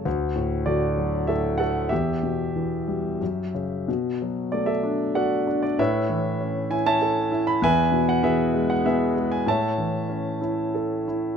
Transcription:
<<
  \new Staff \with { instrumentName = "Grand piano" } { \time 3/4 \key d \major \tempo 4 = 96 << { r4 d''4 e''8 fis''8 | e''2~ e''8 r8 | \key b \dorian r4 d''16 e''8. fis''8. d''16 | e''4. gis''16 a''4 b''16 |
gis''8. fis''16 e''8. fis''16 e''8. gis''16 | a''4. r4. | } \\ { r4 fis'4 a'8 a'8 | g'2~ g'8 r8 | r4 r16 a'8. <a' d''>4 | <b' cis''>4. r16 <cis'' e''>4~ <cis'' e''>16 |
<b' e''>4 <gis' b'>4 <gis' b'>4 | <cis'' e''>4. r4. | } >> }
  \new Staff \with { instrumentName = "Grand piano" } { \clef bass \time 3/4 \key d \major d,8 a,8 d8 fis8 a,4 | e,8 b,8 e8 g8 fis,8 cis8 | \key b \dorian b,8 fis8 a8 d'8 fis'8 d'8 | a,8 e8 cis'8 e'8 a'8 e'8 |
e,8 b,8 e8 gis8 b8 gis8 | a,8 e8 cis'8 e'8 a'8 e'8 | }
>>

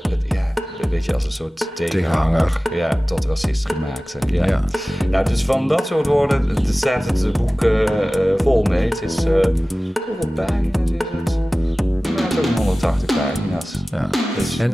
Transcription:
<<
  \new Staff \with { instrumentName = "Fretless electric bass" } { \clef bass \time 4/4 \key fis \mixolydian \tempo 4 = 115 r1 | r1 | fis,,8 fis,,8 r16 fis,,16 fis,8 fis,,8 gis,,8 r8 e,,8 | fis,,8 fis,,8 r16 fis,,16 fis,8 fis,,8 gis,,8 fis,,8 fis,,8 |
e,8 e,8 r16 e,16 e8 e,8 fis,8 r8 dis,8 | e,8 e,8 r16 e,16 e8 e,8 fis,8 e,8 e,8 | fis,,8 fis,,8 r8 gis,,8 r16 fis,,16 r16 fis,,16 r8 e,,8 | }
  \new DrumStaff \with { instrumentName = "Drums" } \drummode { \time 4/4 <hh bd>8 <hh bd>8 <hh ss>8 <hh bd>8 <hh bd>16 hh16 hh8 <hh ss>8 hh8 | <hh bd>8 <hh bd>16 hh16 <hh ss>8 <hh bd>8 <hh bd>8 <hh bd>8 <hh ss>8 hh8 | <hh bd>8 <hh bd>8 <hh ss>8 <hh bd>8 <hh bd>16 hh16 hh8 <hh ss>8 hh8 | <hh bd>8 <hh bd>8 <hh ss>8 <hh bd>8 <hh bd>16 hh16 <hh bd>8 <hh ss>8 hh8 |
<hh bd>8 <hh bd>8 <hh ss>8 <hh bd>8 <hh bd>16 hh16 hh8 <hh ss>8 hh8 | <hh bd>8 <hh bd>16 hh16 <hh ss>8 <hh bd>8 <hh bd>8 <hh bd>8 <hh sn>16 sn16 <hh sn>16 sn16 | <cymc hh bd>8 <hh bd>8 <hh sn>8 hh8 hh16 hh16 hh8 <hh sn>8 hho8 | }
>>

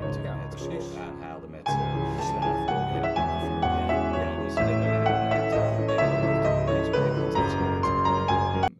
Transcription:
<<
  \new Staff \with { instrumentName = "Grand piano" } { \time 3/4 \key des \major \tempo 4 = 126 des''2~ des''8 r8 | \key cis \minor gis''4 a''8 gis''8 fis''8. e''16 | gis''4 fis''8 e''8 cis''4 | e''4 fis''8 e''8 dis''8. cis''16 |
e''4 dis''8 cis''8 b'4 | \key ges \lydian bes''4 c'''8 bes''8 aes''8. ges''16 | }
  \new Staff \with { instrumentName = "Grand piano" } { \clef bass \time 3/4 \key des \major des,4 <f des' aes'>2 | \key cis \minor <cis,, cis,>8 <e cis' gis'>8 <cis,, cis,>8 <e cis' gis'>8 <cis,, cis,>8 <e cis' gis'>8 | <e,, e,>8 <e cis' gis'>8 <e,, e,>8 <e cis' gis'>8 <e,, e,>8 <e cis' gis'>8 | <a,, a,>8 <e cis' a'>8 <a,, a,>8 <e cis' a'>8 <a,, a,>8 <e cis' a'>8 |
<cis,, cis,>8 <e cis' a'>8 <cis,, cis,>8 <e cis' a'>8 <cis,, cis,>8 <e cis' a'>8 | \key ges \lydian <ges,, ges,>8 <ges des' bes'>8 <ges,, ges,>8 <ges des' bes'>8 <ges,, ges,>8 <ges des' bes'>8 | }
>>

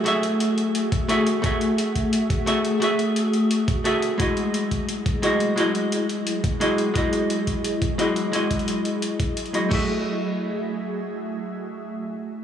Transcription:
<<
  \new Staff \with { instrumentName = "Ambient pad" } { \time 4/4 \key fis \dorian \tempo 4 = 174 << { e''1 | dis'''1~ | dis'''1 | dis''1~ |
dis''1~ | dis''1~ | dis''1 | <a fis' gis' e''>1~ |
<a fis' gis' e''>1 | } \\ { <a fis' gis'>1~ | <a fis' gis'>1~ | <a fis' gis'>1 | <fis e' gis'>1~ |
<fis e' gis'>1~ | <fis e' gis'>1~ | <fis e' gis'>1 | r1 |
r1 | } >> }
  \new Staff \with { instrumentName = "Hollow-body jazz guitar" } { \time 4/4 \key fis \dorian <a fis' gis' e''>2. <a fis' gis' e''>4 | <a fis' gis' e''>2. <a fis' gis' e''>4 | <a fis' gis' e''>2. <a fis' gis' e''>4 | <gis e' fis' dis''>2. <gis e' fis' dis''>4 |
<gis e' fis' dis''>2. <gis e' fis' dis''>4 | <gis e' fis' dis''>2. <gis e' fis' dis''>4 | <gis e' fis' dis''>2. r8 <gis e' fis' dis''>8 | <a fis' gis' e''>1~ |
<a fis' gis' e''>1 | }
  \new DrumStaff \with { instrumentName = "Drums" } \drummode { \time 4/4 hh8 hh8 hh8 hh8 hh8 <hh bd>8 hh8 hh8 | <hh bd>8 hh8 hh8 <hh bd>8 hh8 <hh bd>8 hh8 hh8 | hh8 hh8 hh8 hh8 hh8 <hh bd>8 hh8 hh8 | <hh bd>8 hh8 hh8 <hh bd>8 hh8 <hh bd>8 hh8 hh8 |
hh8 hh8 hh8 hh8 hh8 <hh bd>8 hh8 hh8 | <hh bd>8 hh8 hh8 <hh bd>8 hh8 <hh bd>8 hh8 hh8 | hh8 <hh bd>16 hh16 hh8 hh8 hh8 <hh bd>8 hh16 hh16 hh8 | <cymc bd>4 r4 r4 r4 |
r4 r4 r4 r4 | }
>>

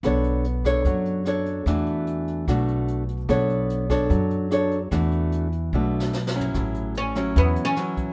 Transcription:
<<
  \new Staff \with { instrumentName = "Nylon-string guitar" } { \time 4/4 \key a \major \tempo 4 = 147 << { <d' a' cis''>4 r8 <d' a' cis''>4. <d' a' cis''>4 | <a d' fis'>2 <a d' fis'>4. r8 | <d' a' cis''>4. <d' a' cis''>4. <d' a' cis''>8 r8 | <a d' fis'>4. r8 <a d' fis'>4 r8 <fis cis' e'>8~ |
<fis cis' e'>4 r8 <fis cis' e'>4. <fis cis' e'>4 | } \\ { b2 fis2 | e2 b,2 | b2 fis2 | e2 b,2 |
a,2 e2 | } >> }
  \new Staff \with { instrumentName = "Oud" } { \time 4/4 \key a \major r1 | r1 | r1 | r1 |
r4 cis'4 \tuplet 3/2 { b4 cis'8~ } cis'4 | }
  \new Staff \with { instrumentName = "Upright bass" } { \clef bass \time 4/4 \key a \major b,,2 fis,2 | e,2 b,,2 | b,,2 fis,2 | e,2 b,,2 |
a,,2 e,8 r4. | }
  \new DrumStaff \with { instrumentName = "Drums" } \drummode { \time 4/4 <hh bd ss>8 hh8 hh8 <hh bd ss>8 <hh bd>8 hh8 <hh ss>8 hh8 | <hh bd ss>8 hh8 hh8 hh8 <hh bd ss>8 hh8 hh8 hh8 | <hh bd ss>8 hh8 hh8 <hh bd ss>8 <hh bd>8 hh8 <hh ss>8 hh8 | <hh bd ss>8 hh8 hh8 hh8 \tuplet 3/2 { bd8 r8 sn8 sn8 sn8 tomfh8 } |
<hh bd ss>8 hh8 hh8 <hh ss>8 <hh bd>8 hh8 <hh ss>8 <hh bd>8 | }
>>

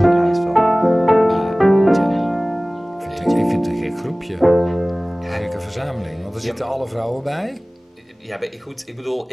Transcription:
<<
  \new Staff \with { instrumentName = "Upright piano" } { \time 4/4 \key f \major \tempo 4 = 100 <f f'>4 <a a'>4 <a a'>4 <g g'>8 f'8~ | f'2. r4 | <c' f' a' c''>1~ | <c' f' a' c''>1 | }
  \new Staff \with { instrumentName = "Upright piano" } { \time 4/4 \key f \major r4. <f a c'>2 <f bes d'>8~ | <f bes d'>4 r4 <f bes d'>8 r4. | f,1~ | f,1 | }
>>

